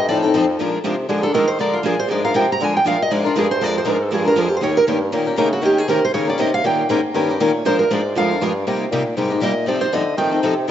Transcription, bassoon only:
0.10 A2
0.34 F2
0.59 A#2
0.84 C3
1.09 D3
1.34 D#3
1.60 D3
1.85 A#2
2.10 G#2
2.35 C3
2.61 D3
2.75 D3
2.86 A#2
3.11 G#2
3.25 G#2
3.37 G2
3.62 F2
3.87 G#2
4.13 G2
4.37 F2
4.62 D#2
4.77 D#2
4.88 G2
5.13 A#2
5.38 C#3
5.63 D#3
5.88 C3
6.13 C#3
6.39 C3
6.64 A#2
6.89 G#2
7.03 G#2
7.14 G2
7.40 A#2
7.65 A#2
7.91 G#2
8.16 F2
8.41 G2
8.67 C3
8.91 A#2
9.17 G#2
9.41 A#2
9.67 C3
9.93 D3
10.17 D#3
10.43 C3

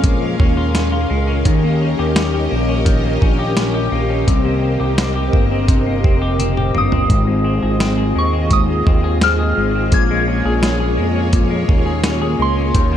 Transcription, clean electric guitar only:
Already playing: G#3 C#4 F4
0.04 A#2
0.21 G#3
0.40 C#4
0.57 F4
0.75 C#4
0.92 F4
1.10 G#3
1.27 C#4
1.45 D#3
1.63 A#3
1.81 C#4
1.99 G4
2.16 C#4
2.34 G4
2.51 A#3
2.69 C#4
2.85 D#3
3.03 A#3
3.21 C#4
3.39 G4
3.57 C#4
3.74 G4
3.92 A#3
4.10 C#4
4.27 C3
4.45 A#3
4.62 C4
4.80 G4
4.98 C4
5.16 G4
5.33 A#3
5.52 C4
5.69 C3
5.86 A#3
6.04 C4
6.22 G4
6.39 C4
6.57 G4
6.75 A#3
6.92 C4
7.09 G#2
7.27 G#3
7.44 C4
7.63 G#4
7.80 C4
7.98 G#4
8.16 G#3
8.33 C4
8.51 G#2
8.69 G#3
8.87 C4
9.04 G#4
9.22 C4
9.39 G#4
9.57 G#3
9.75 C4
9.93 A#2
10.11 G#3
10.28 C#4
10.46 G#4
10.63 C#4
10.80 G#4
10.97 G#3
11.15 C#4
11.33 A#2
11.50 G#3
11.68 C#4
11.86 G#4
12.04 C#4
12.22 G#4
12.39 G#3
12.57 C#4
12.75 D#3
12.92 A#3

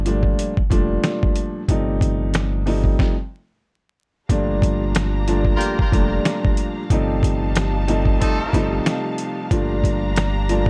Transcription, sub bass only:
Already playing: G1
0.58 F1
0.71 F1
1.69 G1
4.30 G1
5.79 F1
5.93 F1
6.91 G1
8.40 G1
8.54 G1
9.51 G1

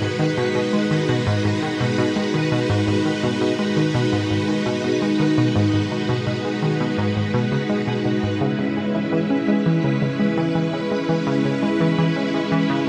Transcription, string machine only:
Already playing: G#3 D#4 F#4 B4
8.41 G#3 C#4 E4 B4

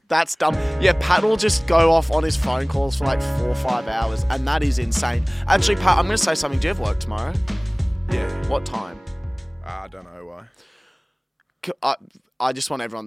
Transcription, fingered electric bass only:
0.53 C#2
1.35 muted fingered electric bass stroke
1.48 B1
2.29 C#2
2.43 D#2
2.74 C2
3.06 C#2
3.87 muted fingered electric bass stroke
4.01 B1
4.81 C#2
4.96 D#2
5.27 F1
5.59 F#1
6.40 muted fingered electric bass stroke
6.53 E1
7.34 F#1
7.48 G#1
7.79 F1
8.11 F#1
8.93 muted fingered electric bass stroke
9.06 E1
9.87 F#1
10.01 G#1
10.32 F1

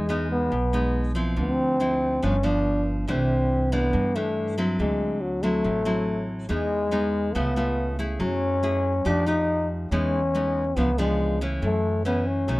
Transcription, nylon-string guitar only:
Already playing: E3
0.09 G#3 B3 D#4
0.52 B2
0.73 G#3 B3 D#4
1.15 F3 C4 E4
1.36 D3
1.80 F3 C4 E4
2.22 G2 F3 B3 D4
2.43 F3 B3 D4
3.08 C3 E3 A3 D4
3.72 E3 A3 D4
3.93 G2
4.16 E3 A3 D4
4.58 F#3 C4 E4
4.80 D3
5.43 F#3 C4 E4
5.64 A2
5.85 F#3 C4 E4
6.49 E3 G#3 B3 D#4
6.91 G#3 B3 D#4
7.35 C#3 A3 B3 F4
7.56 A3 B3 F4
7.99 A3 E4 G#4
8.20 F#3
8.63 A3 E4 G#4
9.05 F3 A3 D#4 G4
9.26 A3 D#4 G4
9.92 E3 G#3 B3 D#4
10.35 G#3 B3 D#4
10.77 C#3 F3 B3 D4
10.98 F3 B3 D4
11.41 E3 A3 C#4
11.63 F#2
12.05 E3 A3 C#4
12.48 B2 D#3 A3 C#4

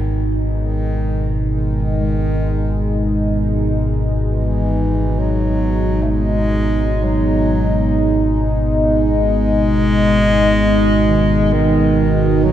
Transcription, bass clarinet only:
Already playing: D#3
0.60 D#3
1.54 D#3
4.28 E3
5.19 F#3
6.03 A3
6.11 G#3
7.04 F#3
8.82 G#3
11.53 D#3
12.44 F#3

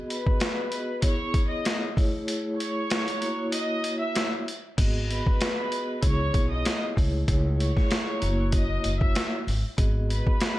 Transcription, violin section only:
0.10 B4 B5
1.03 C#5 C#6
1.51 D#5 D#6
2.59 C#5 C#6
3.54 D#5 D#6
4.00 E5 E6
5.10 B4 B5
6.06 C#5 C#6
6.52 D#5 D#6
7.59 C#5 C#6
8.54 D#5 D#6
9.01 E5 E6
10.10 B4 B5

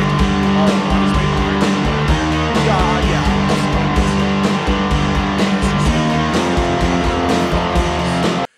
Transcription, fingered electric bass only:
Already playing: G1
0.19 G2
0.90 G2
1.14 G1
1.37 G2
1.84 D2
2.08 D#2
2.54 D2
2.79 D2
3.03 G1
3.26 G1
3.73 G1
3.97 G2
4.67 G2
4.91 G1
5.15 G2
5.62 G1
5.86 D#2
6.33 F2
6.57 F2
6.80 F2
7.04 F2
7.51 F2
7.75 F3

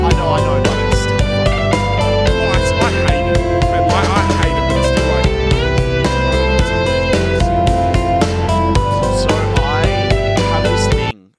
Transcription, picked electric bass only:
0.11 G1
0.38 G1
0.65 G1
0.93 G1
1.19 G1
1.46 G1
1.74 G1
2.00 G1
2.27 F1
2.54 F1
2.81 F1
3.08 F1
3.35 F1
3.62 F1
3.89 F1
4.17 F1
4.43 C2
4.70 C2
4.97 C2
5.24 C2
5.51 C2
5.78 C2
6.04 C2
6.32 C2
6.59 F1
6.86 F1
7.14 F1
7.41 F1
7.67 F1
7.94 F1
8.20 F1
8.47 F1
8.76 G1
9.02 G1
9.29 G1
9.57 G1
9.84 G1
10.10 G1
10.38 G1
10.65 G1
10.92 A1

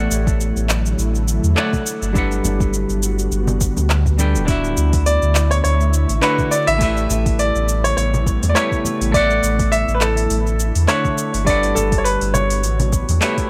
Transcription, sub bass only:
0.11 A1
0.56 A1
0.99 A1
1.44 E2
2.02 G1
2.44 G1
2.90 G1
3.32 G1
3.77 D2
4.35 D1
4.77 D2
5.22 D2
5.65 D2
6.10 A1
6.68 A1
7.10 A1
7.56 A1
7.97 A1
8.43 E2
9.01 A1
9.43 A1
9.88 A1
10.31 A1
10.76 E2
11.34 G1
11.76 G1
12.22 G1
12.64 A1
13.09 E2

